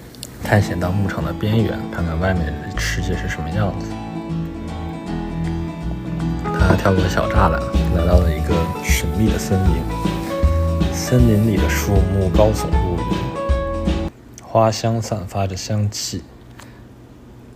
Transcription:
0.43 upright bass A1, steel-string acoustic guitar A2 E3 A3 C#4 E4
0.68 steel-string acoustic guitar A3 C#4 E4
0.81 steel-string acoustic guitar A2 E3 A3 C#4 E4
1.06 steel-string acoustic guitar A3 C#4 E4
1.20 upright bass E1, steel-string acoustic guitar E3 A3 C#4 E4
1.45 steel-string acoustic guitar A3 C#4 E4
1.58 steel-string acoustic guitar A2 E3 A3 C#4 E4
1.83 steel-string acoustic guitar A3 C#4 E4
1.97 upright bass D2, steel-string acoustic guitar D3 A3 D4 F#4
2.22 steel-string acoustic guitar A3 D4 F#4
2.36 steel-string acoustic guitar D3 A3 D4 F#4
2.60 steel-string acoustic guitar A3 D4 F#4
2.74 upright bass A1, steel-string acoustic guitar D3 A3 D4 F#4
2.99 steel-string acoustic guitar A3 D4 F#4
3.12 steel-string acoustic guitar D3 A3 D4 F#4
3.37 steel-string acoustic guitar A3 D4 F#4
3.51 upright bass A1, steel-string acoustic guitar A2 E3 A3 C#4 E4
3.76 steel-string acoustic guitar A3 C#4 E4
3.90 steel-string acoustic guitar A2 E3 A3 C#4 E4
4.15 steel-string acoustic guitar A3 C#4 E4
4.29 upright bass E1, steel-string acoustic guitar E3 A3 C#4 E4
4.54 steel-string acoustic guitar A3 C#4 E4
4.68 steel-string acoustic guitar A2 E3 A3 C#4 E4
4.93 steel-string acoustic guitar A3 C#4 E4
5.06 upright bass E1, steel-string acoustic guitar E2 B2 E3 G#3 D4 E4
5.30 steel-string acoustic guitar E3 G#3 D4 E4
5.44 steel-string acoustic guitar E2 B2 E3 G#3 D4 E4
5.68 steel-string acoustic guitar E3 G#3 D4 E4
5.80 upright bass B1, steel-string acoustic guitar E3 G#3 D4 E4
6.06 steel-string acoustic guitar E3 G#3 D4 E4
6.19 steel-string acoustic guitar E2 B2 E3 G#3 D4 E4
6.44 steel-string acoustic guitar E3 G#3 D4 E4, clean electric guitar G#4
6.57 upright bass A1, steel-string acoustic guitar A2 E3 A3 C#4 E4, clean electric guitar A4, kick, crash
6.83 steel-string acoustic guitar A3 C#4 E4, clean electric guitar B4, closed hi-hat
6.96 upright bass A1, steel-string acoustic guitar A2 E3 A3 C#4 E4, snare, closed hi-hat
7.21 steel-string acoustic guitar A3 C#4 E4, clean electric guitar C#5, snare, closed hi-hat
7.34 upright bass B1, steel-string acoustic guitar E3 A3 C#4 E4, clean electric guitar C#5, kick, closed hi-hat
7.59 steel-string acoustic guitar A3 C#4 E4, closed hi-hat
7.73 upright bass C#2, steel-string acoustic guitar A2 E3 A3 C#4 E4, kick, snare, closed hi-hat
7.97 steel-string acoustic guitar A3 C#4 E4, clean electric guitar D5, closed hi-hat
8.11 upright bass D2, steel-string acoustic guitar D3 A3 D4 F#4, kick, closed hi-hat
8.36 steel-string acoustic guitar A3 D4 F#4, closed hi-hat
8.49 steel-string acoustic guitar D3 A3 D4 F#4, clean electric guitar B4, snare, closed hi-hat
8.75 steel-string acoustic guitar A3 D4 F#4, clean electric guitar A4, closed hi-hat
8.88 upright bass C#2, steel-string acoustic guitar D3 A3 D4 F#4, kick, closed hi-hat
9.12 steel-string acoustic guitar A3 D4 F#4, closed hi-hat
9.26 upright bass B1, steel-string acoustic guitar D3 A3 D4 F#4, kick, snare, closed hi-hat
9.50 steel-string acoustic guitar A3 D4 F#4, clean electric guitar F#4, closed hi-hat
9.64 upright bass A1, steel-string acoustic guitar A2 E3 A3 C#4 E4, clean electric guitar A4, kick, closed hi-hat
9.88 steel-string acoustic guitar A3 C#4 E4, clean electric guitar B4, closed hi-hat
10.02 steel-string acoustic guitar A2 E3 A3 C#4 E4, snare, closed hi-hat
10.28 steel-string acoustic guitar A3 C#4 E4, clean electric guitar C#5, snare, closed hi-hat
10.42 upright bass E2, steel-string acoustic guitar E3 A3 C#4 E4, clean electric guitar C#5, kick, closed hi-hat
10.67 steel-string acoustic guitar A3 C#4 E4, closed hi-hat
10.80 steel-string acoustic guitar A2 E3 A3 C#4 E4, kick, snare, closed hi-hat
11.05 steel-string acoustic guitar A3 E4, clean electric guitar D5, closed hi-hat
11.18 upright bass E1, steel-string acoustic guitar E2 B2 E3 G#3 D4 E4, kick, closed hi-hat
11.43 steel-string acoustic guitar E3 G#3 D4 E4, closed hi-hat
11.57 upright bass D2, steel-string acoustic guitar E2 B2 E3 G#3 D4 E4, clean electric guitar B4, snare, closed hi-hat
11.82 steel-string acoustic guitar E3 G#3 D4 E4, clean electric guitar G#4, closed hi-hat
11.95 upright bass C#2, steel-string acoustic guitar E3 G#3 D4 E4, kick, closed hi-hat
12.21 steel-string acoustic guitar E3 G#3 D4 E4, closed hi-hat
12.34 upright bass B1, steel-string acoustic guitar E2 B2 E3 G#3 D4 E4, kick, snare, closed hi-hat
12.58 steel-string acoustic guitar E3 G#3 D4 E4, clean electric guitar G#4, closed hi-hat
12.72 upright bass A1, steel-string acoustic guitar A2 E3 A3 C#4 E4, clean electric guitar A4, kick, closed hi-hat
12.96 steel-string acoustic guitar A3 C#4 E4, clean electric guitar B4, closed hi-hat
13.10 steel-string acoustic guitar A2 E3 A3 C#4 E4, snare, closed hi-hat
13.35 steel-string acoustic guitar A3 C#4 E4, clean electric guitar C#5, closed hi-hat
13.49 upright bass E1, steel-string acoustic guitar E3 A3 C#4 E4, clean electric guitar C#5, kick, closed hi-hat
13.73 steel-string acoustic guitar A3 C#4 E4, closed hi-hat
13.85 steel-string acoustic guitar A2 E3 A3 C#4 E4, kick, snare, closed hi-hat

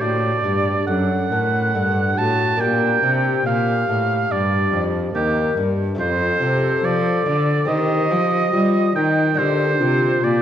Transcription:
Already playing: lute A3 D4
0.01 lute A2, cello A2, flute F#4, oboe D5
0.44 lute G2, cello G2, flute G4
0.87 lute F#2, cello F#2, flute A4, oboe F#5
1.31 cello A2, lute A2, flute A#4
1.75 cello G2, lute G2, flute A4
2.18 cello A2, lute A2, flute F#4, oboe A5
2.56 lute A#3 D4
2.60 cello A#2, lute A#2, flute G4, oboe G5
3.03 cello C3, lute C3
3.46 cello A#2, lute A#2, oboe F5
3.88 cello A2, lute A2
4.31 lute G2, cello G2, oboe D5
4.73 cello F2, lute F2
5.13 cello D#2, lute D#2, oboe G4, flute A#4
5.57 cello G2, lute G2
5.95 lute A3 F4
5.99 cello F2, lute F2, flute A4, oboe C5
6.41 cello C3, lute C3
6.84 cello F3, lute F3, oboe D5
7.26 lute D3, cello D3
7.65 cello D#3, lute D#3 C4 G4, flute G4, oboe D#5
8.11 cello F3, lute F3
8.53 cello G3, lute G3, flute F4
8.95 cello D#3, lute D#3, flute D#4, oboe G5
9.34 lute A#3 D4 F4, flute G4
9.38 cello D3, lute D3, oboe C5
9.80 cello C3, lute C3, flute F4
10.24 lute A#2, cello A#2, oboe D5

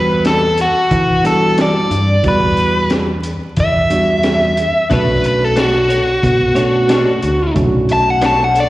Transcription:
Already playing: fingered electric bass E2, tine electric piano G3 B3 D4 F#4, overdriven electric guitar B4
0.25 overdriven electric guitar A4, snare, closed hi-hat
0.58 overdriven electric guitar F#4, closed hi-hat
0.91 fingered electric bass E3, kick, closed hi-hat
1.23 tine electric piano G3 B3 D4 F#4, overdriven electric guitar A4, closed hi-hat
1.58 overdriven electric guitar D5, snare, closed hi-hat
1.90 fingered electric bass G2, closed hi-hat
2.23 fingered electric bass E2, tine electric piano G3 B3 D4 F#4, kick, closed hi-hat
2.28 overdriven electric guitar B4
2.57 closed hi-hat
2.90 snare, closed hi-hat
3.23 closed hi-hat
3.56 fingered electric bass E2, overdriven electric guitar E5, kick, closed hi-hat
3.90 tine electric piano G3 B3 D4 F#4, closed hi-hat
4.23 snare, closed hi-hat
4.57 closed hi-hat
4.90 fingered electric bass B1, tine electric piano A3 C#4 D4 F#4, clean electric guitar B3 D4 A4 C#5, overdriven electric guitar B4, kick, closed hi-hat
5.24 overdriven electric guitar B4, closed hi-hat
5.44 overdriven electric guitar A4
5.56 clean electric guitar B3 D4 A4 C#5, overdriven electric guitar F#4, snare, closed hi-hat
5.89 clean electric guitar D4 A4 C#5, closed hi-hat
6.23 fingered electric bass B2, kick, closed hi-hat
6.55 tine electric piano A3 C#4 D4 F#4, clean electric guitar A4 C#5, closed hi-hat
6.59 clean electric guitar D4
6.88 clean electric guitar B3 D4 A4 C#5, snare, closed hi-hat
7.22 fingered electric bass D2, closed hi-hat
7.54 fingered electric bass B1, tine electric piano A3 C#4 D4 F#4, kick, closed hi-hat
7.89 overdriven electric guitar A5, closed hi-hat
8.10 overdriven electric guitar F#5
8.22 clean electric guitar B3 D4 A4 C#5, snare, closed hi-hat
8.26 overdriven electric guitar A5
8.44 overdriven electric guitar F#5
8.55 clean electric guitar D4 A4 C#5, closed hi-hat
8.60 overdriven electric guitar D5

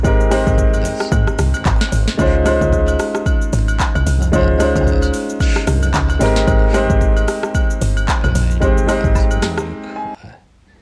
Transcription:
Already playing: grand piano G#3 C4 D#4 G4 A#4
0.03 log drum bass G#1, grand piano G#3 C4 D#4 G4 A#4, kick, high agogo, shaker
0.20 shaker
0.30 grand piano G#3 C4 D#4 G4 C5, cross-stick, open hi-hat, high agogo, shaker
0.47 log drum bass G#1, kick, shaker
0.58 kick, shaker
0.74 high agogo, shaker
0.85 open hi-hat, shaker
1.00 cross-stick, shaker
1.12 log drum bass G#2, kick, high agogo, shaker
1.27 cross-stick, shaker
1.39 log drum bass C2, cross-stick, open hi-hat, shaker
1.54 high agogo, shaker
1.65 log drum bass G#1, kick, clap, low woodblock, shaker
1.81 snare, high agogo, shaker
1.92 log drum bass G#1, open hi-hat, shaker
2.08 snare, shaker
2.17 log drum bass C#2, grand piano G#3 C#4 D#4 F4 C5, kick, high agogo, shaker
2.44 grand piano G#3 C#4 D#4 F4 C5, cross-stick, open hi-hat, high agogo, shaker
2.61 log drum bass C#2, kick, shaker
2.73 kick, shaker
2.88 high agogo, shaker
2.99 cross-stick, open hi-hat, shaker
3.15 cross-stick, shaker
3.26 kick, high agogo, shaker
3.42 shaker
3.53 log drum bass G#1, open hi-hat, shaker
3.68 high agogo, shaker
3.80 kick, clap, low woodblock, shaker
3.95 log drum bass C2, high agogo, shaker
4.07 log drum bass C2, open hi-hat, shaker
4.22 shaker
4.32 log drum bass C#2, grand piano G#3 C#4 D#4 F4 C5, kick, high agogo, shaker
4.58 grand piano G#3 C#4 D#4 F4 C5, cross-stick, open hi-hat, high agogo, shaker
4.76 log drum bass C#2, kick, shaker
4.87 kick, shaker
5.02 high agogo, shaker
5.14 open hi-hat, shaker
5.29 shaker
5.40 kick, high agogo, shaker
5.56 cross-stick, shaker
5.67 log drum bass C2, cross-stick, open hi-hat, shaker
5.83 high agogo, shaker
5.94 log drum bass C#2, kick, clap, low woodblock, shaker
6.10 high agogo, shaker
6.19 log drum bass G#1, grand piano G#3 C4 D#4 G4 A#4, open hi-hat, shaker
6.36 snare, shaker
6.47 log drum bass G#1, kick, high agogo, shaker
6.73 grand piano G#3 C4 D#4 G4 C5, cross-stick, open hi-hat, high agogo, shaker
6.90 log drum bass G#1, kick, shaker
7.01 kick, shaker
7.17 high agogo, shaker
7.28 cross-stick, open hi-hat, shaker
7.43 cross-stick, shaker
7.55 kick, high agogo, shaker
7.70 shaker
7.82 log drum bass G1, open hi-hat, shaker
7.97 high agogo, shaker
8.08 kick, clap, low woodblock, shaker
8.24 log drum bass A#1, high agogo, shaker
8.35 log drum bass A#1, open hi-hat, shaker
8.51 shaker
8.60 log drum bass G#1, grand piano G#3 C4 D#4 G4 C5, kick, high agogo, shaker
8.78 shaker
8.87 grand piano G#3 C4 D#4 G4 C5, cross-stick, open hi-hat, high agogo, shaker
9.04 log drum bass G#1, kick, shaker
9.15 kick, low woodblock, shaker
9.31 high agogo, shaker
9.42 cross-stick, snare, open hi-hat, shaker
9.58 cross-stick, shaker
9.96 grand piano G#5

